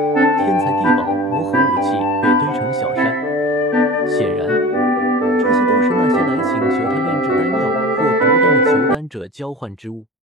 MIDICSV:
0, 0, Header, 1, 6, 480
1, 0, Start_track
1, 0, Key_signature, 1, "major"
1, 0, Tempo, 460123
1, 403, Time_signature, 6, 3, 24, 8
1, 2331, Tempo, 495458
1, 5211, Tempo, 468750
1, 6651, Tempo, 455235
1, 9110, End_track
2, 0, Start_track
2, 0, Title_t, "Flute"
2, 0, Program_c, 0, 73
2, 0, Note_on_c, 0, 79, 57
2, 148, Note_off_c, 0, 79, 0
2, 154, Note_on_c, 0, 81, 61
2, 399, Note_on_c, 0, 79, 63
2, 414, Note_off_c, 0, 81, 0
2, 636, Note_on_c, 0, 81, 59
2, 652, Note_off_c, 0, 79, 0
2, 869, Note_off_c, 0, 81, 0
2, 875, Note_on_c, 0, 83, 57
2, 938, Note_off_c, 0, 83, 0
2, 1114, Note_on_c, 0, 79, 61
2, 1176, Note_off_c, 0, 79, 0
2, 1367, Note_on_c, 0, 81, 63
2, 1430, Note_off_c, 0, 81, 0
2, 1602, Note_on_c, 0, 83, 60
2, 1843, Note_on_c, 0, 79, 60
2, 1859, Note_off_c, 0, 83, 0
2, 2083, Note_on_c, 0, 81, 57
2, 2098, Note_off_c, 0, 79, 0
2, 2322, Note_off_c, 0, 81, 0
2, 2328, Note_on_c, 0, 83, 56
2, 2558, Note_off_c, 0, 83, 0
2, 2568, Note_on_c, 0, 78, 56
2, 3049, Note_on_c, 0, 76, 46
2, 3064, Note_off_c, 0, 78, 0
2, 3292, Note_on_c, 0, 74, 50
2, 3307, Note_off_c, 0, 76, 0
2, 4288, Note_off_c, 0, 74, 0
2, 4509, Note_on_c, 0, 78, 37
2, 4752, Note_on_c, 0, 79, 40
2, 4766, Note_off_c, 0, 78, 0
2, 5206, Note_off_c, 0, 79, 0
2, 5211, Note_on_c, 0, 81, 39
2, 5273, Note_off_c, 0, 81, 0
2, 5442, Note_on_c, 0, 83, 41
2, 5914, Note_off_c, 0, 83, 0
2, 5919, Note_on_c, 0, 81, 45
2, 6165, Note_on_c, 0, 79, 44
2, 6180, Note_off_c, 0, 81, 0
2, 6398, Note_off_c, 0, 79, 0
2, 6404, Note_on_c, 0, 76, 37
2, 6643, Note_on_c, 0, 78, 40
2, 6658, Note_off_c, 0, 76, 0
2, 6892, Note_on_c, 0, 79, 44
2, 6908, Note_off_c, 0, 78, 0
2, 7374, Note_on_c, 0, 78, 41
2, 7389, Note_off_c, 0, 79, 0
2, 7598, Note_off_c, 0, 78, 0
2, 7604, Note_on_c, 0, 79, 38
2, 8079, Note_off_c, 0, 79, 0
2, 8087, Note_on_c, 0, 81, 50
2, 8320, Note_off_c, 0, 81, 0
2, 8326, Note_on_c, 0, 83, 53
2, 8801, Note_off_c, 0, 83, 0
2, 8813, Note_on_c, 0, 81, 54
2, 8876, Note_off_c, 0, 81, 0
2, 9045, Note_on_c, 0, 79, 57
2, 9108, Note_off_c, 0, 79, 0
2, 9110, End_track
3, 0, Start_track
3, 0, Title_t, "Oboe"
3, 0, Program_c, 1, 68
3, 165, Note_on_c, 1, 69, 44
3, 248, Note_off_c, 1, 69, 0
3, 876, Note_on_c, 1, 67, 49
3, 962, Note_off_c, 1, 67, 0
3, 1603, Note_on_c, 1, 67, 42
3, 1687, Note_off_c, 1, 67, 0
3, 2324, Note_on_c, 1, 67, 43
3, 2407, Note_off_c, 1, 67, 0
3, 3043, Note_on_c, 1, 69, 37
3, 3129, Note_off_c, 1, 69, 0
3, 3774, Note_on_c, 1, 67, 36
3, 3860, Note_off_c, 1, 67, 0
3, 4504, Note_on_c, 1, 66, 34
3, 4592, Note_off_c, 1, 66, 0
3, 4743, Note_on_c, 1, 74, 33
3, 4969, Note_off_c, 1, 74, 0
3, 4974, Note_on_c, 1, 74, 28
3, 5195, Note_off_c, 1, 74, 0
3, 5201, Note_on_c, 1, 74, 26
3, 5439, Note_off_c, 1, 74, 0
3, 5445, Note_on_c, 1, 74, 30
3, 5667, Note_off_c, 1, 74, 0
3, 5673, Note_on_c, 1, 74, 26
3, 5906, Note_off_c, 1, 74, 0
3, 5912, Note_on_c, 1, 74, 27
3, 6149, Note_off_c, 1, 74, 0
3, 6155, Note_on_c, 1, 76, 36
3, 6386, Note_off_c, 1, 76, 0
3, 6392, Note_on_c, 1, 76, 27
3, 6635, Note_off_c, 1, 76, 0
3, 6641, Note_on_c, 1, 76, 31
3, 6884, Note_off_c, 1, 76, 0
3, 6895, Note_on_c, 1, 76, 35
3, 7116, Note_off_c, 1, 76, 0
3, 7123, Note_on_c, 1, 76, 28
3, 7360, Note_off_c, 1, 76, 0
3, 7366, Note_on_c, 1, 76, 31
3, 7601, Note_off_c, 1, 76, 0
3, 7607, Note_on_c, 1, 76, 39
3, 7846, Note_off_c, 1, 76, 0
3, 7854, Note_on_c, 1, 76, 31
3, 8089, Note_off_c, 1, 76, 0
3, 8095, Note_on_c, 1, 76, 35
3, 8329, Note_off_c, 1, 76, 0
3, 8337, Note_on_c, 1, 78, 42
3, 8567, Note_off_c, 1, 78, 0
3, 8573, Note_on_c, 1, 78, 36
3, 8809, Note_off_c, 1, 78, 0
3, 8816, Note_on_c, 1, 78, 40
3, 9048, Note_off_c, 1, 78, 0
3, 9063, Note_on_c, 1, 79, 46
3, 9110, Note_off_c, 1, 79, 0
3, 9110, End_track
4, 0, Start_track
4, 0, Title_t, "Clarinet"
4, 0, Program_c, 2, 71
4, 162, Note_on_c, 2, 62, 47
4, 246, Note_off_c, 2, 62, 0
4, 881, Note_on_c, 2, 62, 53
4, 965, Note_off_c, 2, 62, 0
4, 1599, Note_on_c, 2, 64, 41
4, 1684, Note_off_c, 2, 64, 0
4, 2332, Note_on_c, 2, 62, 45
4, 2413, Note_off_c, 2, 62, 0
4, 3041, Note_on_c, 2, 64, 36
4, 3128, Note_off_c, 2, 64, 0
4, 3780, Note_on_c, 2, 62, 37
4, 3864, Note_off_c, 2, 62, 0
4, 4024, Note_on_c, 2, 66, 35
4, 4249, Note_off_c, 2, 66, 0
4, 4263, Note_on_c, 2, 67, 34
4, 4375, Note_off_c, 2, 67, 0
4, 4512, Note_on_c, 2, 66, 42
4, 4750, Note_on_c, 2, 67, 49
4, 4764, Note_off_c, 2, 66, 0
4, 5203, Note_off_c, 2, 67, 0
4, 5209, Note_on_c, 2, 69, 48
4, 5440, Note_off_c, 2, 69, 0
4, 5446, Note_on_c, 2, 71, 46
4, 5913, Note_off_c, 2, 71, 0
4, 5919, Note_on_c, 2, 69, 49
4, 6153, Note_off_c, 2, 69, 0
4, 6159, Note_on_c, 2, 67, 51
4, 6270, Note_off_c, 2, 67, 0
4, 6401, Note_on_c, 2, 64, 43
4, 6638, Note_off_c, 2, 64, 0
4, 6644, Note_on_c, 2, 66, 48
4, 6755, Note_off_c, 2, 66, 0
4, 6892, Note_on_c, 2, 67, 47
4, 7359, Note_off_c, 2, 67, 0
4, 7366, Note_on_c, 2, 66, 46
4, 7476, Note_off_c, 2, 66, 0
4, 7608, Note_on_c, 2, 67, 51
4, 8085, Note_on_c, 2, 69, 62
4, 8101, Note_off_c, 2, 67, 0
4, 8320, Note_off_c, 2, 69, 0
4, 8326, Note_on_c, 2, 71, 61
4, 8793, Note_off_c, 2, 71, 0
4, 8800, Note_on_c, 2, 69, 62
4, 8910, Note_off_c, 2, 69, 0
4, 9044, Note_on_c, 2, 67, 66
4, 9110, Note_off_c, 2, 67, 0
4, 9110, End_track
5, 0, Start_track
5, 0, Title_t, "French horn"
5, 0, Program_c, 3, 60
5, 164, Note_on_c, 3, 60, 46
5, 247, Note_off_c, 3, 60, 0
5, 873, Note_on_c, 3, 59, 46
5, 960, Note_off_c, 3, 59, 0
5, 1599, Note_on_c, 3, 60, 44
5, 1685, Note_off_c, 3, 60, 0
5, 2331, Note_on_c, 3, 59, 43
5, 2412, Note_off_c, 3, 59, 0
5, 3043, Note_on_c, 3, 60, 35
5, 3129, Note_off_c, 3, 60, 0
5, 3774, Note_on_c, 3, 59, 37
5, 3860, Note_off_c, 3, 59, 0
5, 4514, Note_on_c, 3, 57, 30
5, 4598, Note_off_c, 3, 57, 0
5, 4747, Note_on_c, 3, 59, 31
5, 4975, Note_off_c, 3, 59, 0
5, 4980, Note_on_c, 3, 59, 29
5, 5196, Note_off_c, 3, 59, 0
5, 5202, Note_on_c, 3, 59, 30
5, 5442, Note_off_c, 3, 59, 0
5, 5451, Note_on_c, 3, 59, 29
5, 5686, Note_off_c, 3, 59, 0
5, 5694, Note_on_c, 3, 59, 33
5, 5925, Note_off_c, 3, 59, 0
5, 5937, Note_on_c, 3, 59, 29
5, 6167, Note_off_c, 3, 59, 0
5, 6172, Note_on_c, 3, 60, 32
5, 6406, Note_off_c, 3, 60, 0
5, 6414, Note_on_c, 3, 60, 32
5, 6643, Note_off_c, 3, 60, 0
5, 6649, Note_on_c, 3, 60, 30
5, 6878, Note_off_c, 3, 60, 0
5, 6884, Note_on_c, 3, 60, 34
5, 7118, Note_off_c, 3, 60, 0
5, 7125, Note_on_c, 3, 60, 33
5, 7358, Note_off_c, 3, 60, 0
5, 7365, Note_on_c, 3, 60, 35
5, 7605, Note_off_c, 3, 60, 0
5, 7610, Note_on_c, 3, 57, 37
5, 7831, Note_off_c, 3, 57, 0
5, 7838, Note_on_c, 3, 57, 36
5, 8081, Note_off_c, 3, 57, 0
5, 8085, Note_on_c, 3, 57, 39
5, 8324, Note_off_c, 3, 57, 0
5, 8330, Note_on_c, 3, 60, 35
5, 8567, Note_off_c, 3, 60, 0
5, 8577, Note_on_c, 3, 60, 41
5, 8806, Note_off_c, 3, 60, 0
5, 8812, Note_on_c, 3, 60, 39
5, 9031, Note_off_c, 3, 60, 0
5, 9037, Note_on_c, 3, 59, 38
5, 9110, Note_off_c, 3, 59, 0
5, 9110, End_track
6, 0, Start_track
6, 0, Title_t, "Bassoon"
6, 0, Program_c, 4, 70
6, 0, Note_on_c, 4, 50, 47
6, 284, Note_off_c, 4, 50, 0
6, 404, Note_on_c, 4, 43, 51
6, 1001, Note_off_c, 4, 43, 0
6, 1125, Note_on_c, 4, 43, 44
6, 1724, Note_off_c, 4, 43, 0
6, 1847, Note_on_c, 4, 43, 52
6, 2449, Note_off_c, 4, 43, 0
6, 2565, Note_on_c, 4, 48, 43
6, 3168, Note_off_c, 4, 48, 0
6, 3290, Note_on_c, 4, 50, 45
6, 3899, Note_off_c, 4, 50, 0
6, 4022, Note_on_c, 4, 50, 38
6, 4633, Note_off_c, 4, 50, 0
6, 4753, Note_on_c, 4, 43, 35
6, 4856, Note_off_c, 4, 43, 0
6, 4976, Note_on_c, 4, 43, 30
6, 5081, Note_off_c, 4, 43, 0
6, 5211, Note_on_c, 4, 43, 32
6, 5320, Note_off_c, 4, 43, 0
6, 5451, Note_on_c, 4, 43, 34
6, 5559, Note_off_c, 4, 43, 0
6, 5691, Note_on_c, 4, 43, 32
6, 5798, Note_off_c, 4, 43, 0
6, 5927, Note_on_c, 4, 43, 33
6, 6035, Note_off_c, 4, 43, 0
6, 6163, Note_on_c, 4, 43, 40
6, 6273, Note_off_c, 4, 43, 0
6, 6408, Note_on_c, 4, 43, 31
6, 6517, Note_off_c, 4, 43, 0
6, 6648, Note_on_c, 4, 43, 36
6, 6758, Note_off_c, 4, 43, 0
6, 6886, Note_on_c, 4, 43, 36
6, 6996, Note_off_c, 4, 43, 0
6, 7133, Note_on_c, 4, 43, 37
6, 7241, Note_off_c, 4, 43, 0
6, 7378, Note_on_c, 4, 43, 42
6, 7485, Note_off_c, 4, 43, 0
6, 7614, Note_on_c, 4, 48, 43
6, 7722, Note_off_c, 4, 48, 0
6, 7853, Note_on_c, 4, 48, 38
6, 7961, Note_off_c, 4, 48, 0
6, 8093, Note_on_c, 4, 48, 40
6, 8200, Note_off_c, 4, 48, 0
6, 8333, Note_on_c, 4, 50, 40
6, 8441, Note_off_c, 4, 50, 0
6, 8573, Note_on_c, 4, 50, 42
6, 8682, Note_off_c, 4, 50, 0
6, 8814, Note_on_c, 4, 50, 45
6, 8921, Note_off_c, 4, 50, 0
6, 9048, Note_on_c, 4, 43, 55
6, 9110, Note_off_c, 4, 43, 0
6, 9110, End_track
0, 0, End_of_file